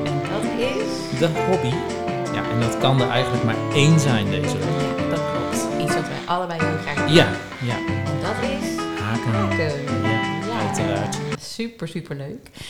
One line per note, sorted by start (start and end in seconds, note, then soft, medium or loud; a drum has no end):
0.00 0.56 G1 medium
0.06 0.36 D3 medium
0.06 0.23 D4 medium
0.06 0.36 D4 medium
0.06 0.24 F4 medium
0.06 0.37 D5 medium
0.06 high conga soft
0.06 high timbale medium
0.06 long guiro medium
0.06 maracas medium
0.24 0.41 C4 medium
0.24 0.43 E4 medium
0.24 high conga soft
0.24 high timbale medium
0.24 claves medium
0.42 0.73 F3 medium
0.42 0.60 A#3 medium
0.42 0.61 D4 loud
0.42 0.73 F4 medium
0.42 0.73 G4 medium
0.42 high conga loud
0.42 short guiro medium
0.42 maracas medium
0.61 1.12 C2 medium
0.61 0.95 G3 medium
0.61 0.96 C4 medium
0.61 high timbale medium
0.61 short guiro medium
0.61 maracas soft
0.79 0.95 E3 medium
0.79 0.95 E4 medium
0.79 0.95 G4 medium
0.79 high conga soft
0.79 high timbale medium
0.79 long guiro medium
0.79 claves medium
0.79 maracas medium
0.98 1.28 E3 medium
0.98 1.28 E4 medium
0.98 1.29 G4 medium
0.98 high conga soft
0.98 maracas medium
1.16 2.02 F2 medium
1.16 high conga medium
1.16 high timbale medium
1.16 low timbale medium
1.16 short guiro medium
1.16 maracas medium
1.35 1.64 C3 medium
1.35 1.65 C4 medium
1.35 1.69 F4 medium
1.35 1.69 A4 loud
1.35 1.65 C5 medium
1.35 high conga medium
1.35 short guiro medium
1.35 maracas soft
1.52 high timbale medium
1.52 long guiro medium
1.52 claves medium
1.52 maracas medium
1.71 2.01 F3 medium
1.71 1.90 E4 medium
1.71 2.01 F4 medium
1.71 1.91 G4 medium
1.71 2.01 A4 medium
1.71 high conga soft
1.71 high timbale medium
1.71 maracas medium
1.89 2.27 D4 medium
1.89 2.29 F4 loud
1.89 high conga medium
1.89 high timbale medium
1.89 short guiro medium
1.89 maracas medium
2.06 2.58 C2 loud
2.06 2.37 C3 medium
2.06 2.37 C4 medium
2.06 2.37 C5 medium
2.06 high conga soft
2.06 low conga medium
2.06 high timbale medium
2.06 short guiro medium
2.06 claves medium
2.06 maracas soft
2.25 2.63 A3 medium
2.25 2.64 D4 loud
2.25 high conga soft
2.25 long guiro medium
2.25 maracas medium
2.44 2.74 F3 medium
2.44 2.74 F4 medium
2.44 2.74 A4 medium
2.44 high conga soft
2.44 high timbale medium
2.61 3.47 E2 medium
2.61 2.79 C4 medium
2.61 2.80 E4 medium
2.61 high conga medium
2.61 high timbale loud
2.61 short guiro medium
2.61 claves medium
2.61 maracas medium
2.80 2.95 B2 loud
2.80 2.95 B3 medium
2.80 2.88 D4 medium
2.80 2.89 F4 loud
2.80 2.95 B4 medium
2.80 high conga medium
2.80 short guiro medium
2.80 maracas soft
2.98 3.28 B2 medium
2.98 3.29 B3 medium
2.98 3.06 E4 medium
2.98 3.07 G4 loud
2.98 3.29 B4 medium
2.98 high conga soft
2.98 high timbale medium
2.98 long guiro medium
2.98 maracas medium
3.15 3.52 D4 medium
3.15 3.55 F#4 loud
3.15 high conga soft
3.15 high timbale loud
3.15 claves medium
3.34 3.65 D3 medium
3.34 3.65 D4 medium
3.34 3.65 E4 medium
3.34 high conga loud
3.34 short guiro medium
3.34 maracas medium
3.51 4.04 A1 loud
3.51 4.25 C#4 medium
3.51 4.26 E4 medium
3.51 high conga soft
3.51 high timbale medium
3.51 short guiro medium
3.51 maracas soft
3.71 3.86 G3 medium
3.71 3.86 G4 medium
3.71 3.86 A4 medium
3.71 high timbale medium
3.71 long guiro medium
3.71 claves medium
3.71 maracas medium
3.89 4.19 G3 medium
3.89 4.19 G4 medium
3.89 4.20 A4 medium
3.89 high conga soft
3.89 maracas medium
4.06 4.93 D2 medium
4.06 high conga medium
4.06 high timbale medium
4.06 short guiro medium
4.06 maracas medium
4.25 4.56 D3 loud
4.25 4.56 D4 medium
4.25 4.56 D5 medium
4.25 high conga medium
4.25 short guiro medium
4.25 maracas soft
4.43 4.51 F3 medium
4.43 4.52 B3 medium
4.43 high conga soft
4.43 high timbale medium
4.43 long guiro medium
4.43 claves medium
4.43 maracas medium
4.61 4.92 F3 medium
4.61 5.12 A3 medium
4.61 5.12 C4 medium
4.61 4.92 F4 medium
4.61 4.93 A4 medium
4.61 high conga soft
4.61 high timbale medium
4.61 maracas medium
4.79 high conga medium
4.79 high timbale medium
4.79 short guiro medium
4.79 maracas medium
4.97 5.48 F2 medium
4.97 5.28 D3 medium
4.97 5.28 D4 medium
4.97 5.28 D5 medium
4.97 high conga soft
4.97 low conga medium
4.97 high timbale medium
4.97 short guiro medium
4.97 claves medium
4.97 maracas soft
5.15 5.53 A3 medium
5.15 5.54 D4 loud
5.15 high conga soft
5.15 long guiro medium
5.15 maracas medium
5.34 5.64 F3 medium
5.34 5.64 F4 medium
5.34 5.64 A4 medium
5.34 high conga soft
5.34 high timbale medium
5.51 5.86 B1 loud
5.51 5.71 C4 medium
5.51 5.72 E4 medium
5.51 high conga medium
5.51 high timbale loud
5.51 low timbale medium
5.51 short guiro medium
5.51 claves medium
5.51 maracas medium
5.69 5.85 D3 medium
5.69 5.88 D4 medium
5.69 5.85 D4 medium
5.69 5.89 F4 loud
5.69 5.86 D5 medium
5.69 high conga medium
5.69 short guiro medium
5.69 maracas soft
5.88 6.02 B1 medium
5.88 5.97 B3 medium
5.88 6.01 B3 loud
5.88 6.01 D4 medium
5.88 6.01 F4 medium
5.88 5.98 F4 loud
5.88 low conga loud
5.88 high timbale loud
5.88 long guiro medium
5.88 claves medium
5.88 maracas medium
6.60 6.74 G1 medium
6.60 6.69 B3 medium
6.60 6.72 D4 medium
6.60 6.70 D4 medium
6.60 6.73 F4 medium
6.60 6.72 G4 medium
6.60 low conga loud
6.60 high timbale medium
6.60 long guiro loud
6.60 claves loud
6.60 maracas loud
6.96 7.10 G1 medium
6.96 7.06 B3 medium
6.96 7.09 D4 loud
6.96 7.06 D4 medium
6.96 7.08 F4 loud
6.96 7.09 G4 loud
6.96 low conga loud
6.96 high timbale loud
6.96 long guiro loud
6.96 claves medium
6.96 maracas loud
7.15 7.28 G1 medium
7.15 7.24 B3 loud
7.15 7.27 D4 loud
7.15 7.25 D4 loud
7.15 7.27 F4 medium
7.15 7.27 G4 medium
7.15 low conga medium
7.15 high timbale medium
7.15 long guiro loud
7.15 claves loud
7.15 maracas medium
7.33 high conga soft
7.33 high timbale medium
7.33 long guiro medium
7.33 claves medium
7.33 maracas medium
7.51 7.66 C4 medium
7.51 7.67 C5 medium
7.51 7.67 C6 medium
7.51 high conga soft
7.51 high timbale medium
7.70 7.85 E3 medium
7.70 8.08 E4 medium
7.70 7.85 E4 medium
7.70 7.85 E5 medium
7.70 high conga medium
7.70 high timbale medium
7.70 short guiro medium
7.70 maracas medium
7.87 8.38 G2 medium
7.87 8.03 C3 medium
7.87 8.03 C4 medium
7.87 8.03 C5 medium
7.87 high conga soft
7.87 low conga medium
7.87 high timbale medium
7.87 short guiro medium
7.87 claves medium
7.87 maracas soft
8.05 8.21 E3 medium
8.05 8.24 C4 medium
8.05 8.21 E4 medium
8.05 8.21 E5 medium
8.05 high conga soft
8.05 long guiro medium
8.05 maracas medium
8.24 8.54 G3 medium
8.24 8.44 B3 medium
8.24 8.55 G4 medium
8.24 8.55 G5 medium
8.24 high conga soft
8.24 high timbale medium
8.24 maracas medium
8.41 9.27 E2 medium
8.41 8.61 D4 medium
8.41 high conga medium
8.41 high timbale medium
8.41 short guiro medium
8.41 claves medium
8.41 maracas medium
8.61 8.76 E3 medium
8.61 8.76 E4 medium
8.61 8.76 E5 medium
8.61 high conga medium
8.61 short guiro medium
8.61 maracas soft
8.78 8.94 E3 medium
8.78 8.94 E4 medium
8.78 9.16 G#4 loud
8.78 high conga soft
8.78 high timbale medium
8.78 long guiro medium
8.78 maracas medium
8.96 9.27 G#3 medium
8.96 9.27 G#4 medium
8.96 9.27 G#5 medium
8.96 high conga soft
8.96 high timbale medium
8.96 claves medium
8.96 maracas medium
9.14 9.32 E4 medium
9.14 high conga medium
9.14 short guiro medium
9.14 maracas medium
9.33 9.83 B1 loud
9.33 9.50 D4 medium
9.33 9.63 E4 medium
9.33 9.63 E5 medium
9.33 9.63 E6 medium
9.33 high conga soft
9.33 high timbale medium
9.33 short guiro medium
9.33 maracas soft
9.50 9.62 E4 medium
9.50 high conga soft
9.50 high timbale medium
9.50 long guiro medium
9.50 claves medium
9.50 maracas medium
9.69 9.84 B3 medium
9.69 9.85 B4 medium
9.69 9.85 B5 medium
9.69 high conga soft
9.69 maracas medium
9.87 10.72 A1 medium
9.87 10.03 E3 medium
9.87 10.04 C4 medium
9.87 10.03 E4 medium
9.87 10.03 E5 medium
9.87 high conga medium
9.87 high timbale medium
9.87 low timbale medium
9.87 short guiro medium
9.87 maracas medium
10.04 10.35 G3 medium
10.04 10.38 E4 loud
10.04 10.36 G4 medium
10.04 10.36 G5 medium
10.04 high conga medium
10.04 short guiro medium
10.04 maracas soft
10.23 high conga soft
10.23 high timbale medium
10.23 long guiro medium
10.23 claves medium
10.23 maracas medium
10.41 10.57 E4 medium
10.41 10.57 E5 medium
10.41 10.57 E6 medium
10.41 high conga soft
10.41 high timbale medium
10.41 maracas medium
10.59 10.75 G3 medium
10.59 10.75 G4 medium
10.59 10.75 G5 medium
10.59 high conga medium
10.59 high timbale medium
10.59 short guiro medium
10.59 maracas medium
10.77 11.28 C2 loud
10.77 10.93 E3 medium
10.77 10.93 E4 medium
10.77 10.94 E5 medium
10.77 high conga soft
10.77 low conga medium
10.77 high timbale medium
10.77 short guiro medium
10.77 claves medium
10.77 maracas soft
10.96 11.11 G3 medium
10.96 11.11 G4 medium
10.96 11.11 G5 medium
10.96 high conga soft
10.96 low conga medium
10.96 long guiro medium
10.96 maracas medium
11.14 11.35 A3 medium
11.14 11.35 A4 medium
11.14 11.35 A5 medium
11.14 high conga soft
11.14 high timbale medium
11.14 maracas medium
11.32 11.35 C2 medium
11.32 11.35 C4 medium
11.32 high timbale loud
11.32 short guiro medium
11.32 claves medium
11.32 maracas medium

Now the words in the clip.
En dat is... De hobby. Ja, en dat kan er eigenlijk maar één zijn deze week. Ja, dat klopt. Iets wat wij allebei heel graag doen. Ja, ja. En dat is Haken. haken. Ja, uiteraard. Super, super leuk.